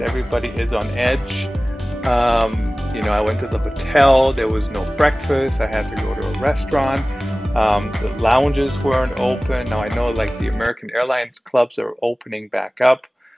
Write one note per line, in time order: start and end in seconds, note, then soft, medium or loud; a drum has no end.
0.00 1.51 G3 medium
0.00 5.44 D4 medium
0.00 3.48 F#4 medium
0.00 1.51 B4 medium
0.00 10.67 F#6 medium
0.07 0.15 B4 loud
0.07 0.31 E5 loud
0.07 kick loud
0.07 clap loud
0.07 closed hi-hat medium
0.20 0.27 G4 medium
0.20 closed hi-hat soft
0.32 0.47 G1 loud
0.32 0.39 G4 medium
0.32 0.55 D5 medium
0.32 kick medium
0.32 open hi-hat loud
0.44 0.52 D5 loud
0.44 finger snap medium
0.57 0.64 G4 medium
0.57 1.02 D5 loud
0.57 kick loud
0.57 closed hi-hat medium
0.69 0.76 G4 medium
0.69 closed hi-hat soft
0.81 0.96 G1 loud
0.81 0.89 E5 medium
0.81 open hi-hat loud
0.93 1.01 G4 medium
0.93 closed hi-hat soft
1.06 1.13 G4 medium
1.06 1.32 B4 loud
1.06 kick loud
1.06 clap loud
1.06 closed hi-hat medium
1.18 1.25 E5 medium
1.18 closed hi-hat soft
1.30 1.46 G2 medium
1.30 1.38 G4 medium
1.30 2.55 D5 loud
1.30 finger snap medium
1.30 open hi-hat loud
1.43 1.50 G4 medium
1.43 closed hi-hat soft
1.55 3.50 C4 medium
1.55 1.62 C5 loud
1.55 kick loud
1.55 closed hi-hat medium
1.67 1.75 D4 medium
1.67 closed hi-hat soft
1.79 1.95 F#1 loud
1.79 1.87 D4 medium
1.79 open hi-hat loud
1.92 1.99 D4 medium
1.92 closed hi-hat soft
2.04 2.12 B4 medium
2.04 kick loud
2.04 clap loud
2.04 closed hi-hat medium
2.16 2.24 D4 medium
2.16 closed hi-hat soft
2.29 2.44 F#1 loud
2.29 2.36 D4 medium
2.29 open hi-hat loud
2.41 2.48 C5 medium
2.41 finger snap medium
2.53 2.61 D4 medium
2.53 2.79 F#5 loud
2.53 kick loud
2.53 closed hi-hat medium
2.66 2.73 D4 medium
2.66 closed hi-hat soft
2.78 2.93 F#1 loud
2.78 2.85 D5 loud
2.78 3.04 G5 loud
2.78 open hi-hat loud
2.90 2.98 D4 medium
2.90 closed hi-hat soft
3.02 3.10 D4 medium
3.02 3.26 F#5 loud
3.02 kick loud
3.02 clap loud
3.02 closed hi-hat medium
3.15 3.22 D5 medium
3.15 closed hi-hat soft
3.27 3.42 F#2 medium
3.27 3.35 D4 medium
3.27 3.78 E5 loud
3.27 finger snap medium
3.27 open hi-hat loud
3.39 3.47 D4 medium
3.39 closed hi-hat soft
3.52 5.46 E3 medium
3.52 5.46 B3 medium
3.52 5.46 G4 medium
3.52 3.59 B4 loud
3.52 kick loud
3.52 closed hi-hat medium
3.64 3.71 E4 medium
3.64 closed hi-hat soft
3.76 3.91 E1 loud
3.76 3.84 E4 medium
3.76 4.02 D5 loud
3.76 open hi-hat loud
3.89 3.96 E4 medium
3.89 closed hi-hat soft
4.01 4.08 A4 medium
4.01 4.27 E5 loud
4.01 kick loud
4.01 clap loud
4.01 closed hi-hat medium
4.13 4.21 E4 medium
4.13 closed hi-hat soft
4.25 4.41 E1 loud
4.25 4.33 E4 medium
4.25 4.49 D5 loud
4.25 kick medium
4.25 open hi-hat loud
4.38 4.45 B4 medium
4.38 finger snap medium
4.50 4.57 E4 medium
4.50 5.01 D5 loud
4.50 kick loud
4.50 closed hi-hat medium
4.62 4.70 E4 medium
4.62 closed hi-hat soft
4.75 4.90 E1 loud
4.75 4.82 G4 medium
4.75 open hi-hat loud
4.87 4.94 E4 medium
4.87 closed hi-hat soft
4.99 5.07 E4 medium
4.99 5.25 A5 loud
4.99 kick loud
4.99 clap loud
4.99 closed hi-hat medium
5.12 5.19 E4 loud
5.12 closed hi-hat soft
5.24 5.39 E2 medium
5.24 5.31 E4 medium
5.24 6.48 G5 loud
5.24 finger snap medium
5.24 open hi-hat loud
5.36 5.43 E4 medium
5.36 closed hi-hat soft
5.48 10.67 F#3 medium
5.48 9.38 G3 medium
5.48 10.67 D4 medium
5.48 9.38 B4 medium
5.48 5.56 B4 loud
5.48 kick loud
5.48 closed hi-hat medium
5.61 5.68 D4 medium
5.61 closed hi-hat soft
5.73 5.88 G1 loud
5.73 5.80 D4 medium
5.73 open hi-hat loud
5.85 5.93 D4 medium
5.85 closed hi-hat soft
5.97 6.05 A4 loud
5.97 kick loud
5.97 clap loud
5.97 closed hi-hat medium
6.10 6.17 D4 medium
6.10 closed hi-hat soft
6.22 6.37 G1 loud
6.22 6.30 D4 medium
6.22 open hi-hat loud
6.34 6.42 B4 medium
6.34 finger snap medium
6.47 6.54 D4 medium
6.47 6.73 E5 loud
6.47 kick loud
6.47 closed hi-hat medium
6.59 6.66 D4 medium
6.59 closed hi-hat soft
6.71 6.87 G1 loud
6.71 6.79 B4 medium
6.71 6.97 D5 loud
6.71 open hi-hat loud
6.84 6.91 D4 medium
6.84 closed hi-hat soft
6.96 7.03 D4 medium
6.96 7.22 F#5 loud
6.96 kick loud
6.96 clap loud
6.96 closed hi-hat medium
7.08 7.16 B4 medium
7.08 closed hi-hat soft
7.20 7.36 G2 medium
7.20 7.28 D4 medium
7.20 7.47 E5 loud
7.20 finger snap medium
7.20 open hi-hat loud
7.33 7.40 D4 medium
7.33 closed hi-hat soft
7.45 8.18 D5 loud
7.45 7.52 D5 loud
7.45 kick loud
7.45 closed hi-hat medium
7.57 7.65 G4 medium
7.57 closed hi-hat soft
7.70 7.85 G1 loud
7.70 7.77 G4 medium
7.70 open hi-hat loud
7.82 7.89 G4 medium
7.82 closed hi-hat soft
7.94 8.02 B4 loud
7.94 kick loud
7.94 clap loud
7.94 closed hi-hat medium
8.07 8.14 G4 medium
8.07 closed hi-hat soft
8.19 8.34 G1 loud
8.19 8.26 G4 medium
8.19 8.69 D5 loud
8.19 kick medium
8.19 open hi-hat loud
8.31 8.39 D5 medium
8.31 finger snap medium
8.43 8.51 G4 medium
8.43 kick loud
8.43 closed hi-hat medium
8.56 8.63 G4 medium
8.56 closed hi-hat soft
8.68 8.83 G1 loud
8.68 8.92 B4 loud
8.68 8.75 E5 medium
8.68 open hi-hat loud
8.80 8.88 G4 medium
8.80 closed hi-hat soft
8.93 9.00 G4 medium
8.93 9.19 B4 loud
8.93 kick loud
8.93 clap loud
8.93 closed hi-hat medium
9.05 9.12 E5 medium
9.05 closed hi-hat soft
9.17 9.32 G2 medium
9.17 9.25 G4 medium
9.17 10.42 D5 loud
9.17 finger snap medium
9.17 open hi-hat loud
9.30 9.37 G4 medium
9.42 10.67 C4 medium
9.42 9.49 A4 loud
9.42 kick loud
9.42 closed hi-hat medium
9.54 9.62 D4 medium
9.54 closed hi-hat soft
9.66 9.82 F#1 loud
9.66 9.74 D4 medium
9.66 open hi-hat loud
9.79 9.86 D4 medium
9.79 closed hi-hat soft
9.91 9.98 F#4 loud
9.91 kick loud
9.91 clap loud
9.91 closed hi-hat medium
10.03 10.11 D4 medium
10.03 closed hi-hat soft
10.15 10.31 F#1 loud
10.15 10.23 D4 medium
10.15 open hi-hat loud
10.28 10.35 A4 medium
10.28 finger snap medium
10.40 10.48 D4 medium
10.40 10.66 F#5 loud
10.40 kick loud
10.40 closed hi-hat medium
10.52 10.60 D4 medium
10.52 closed hi-hat soft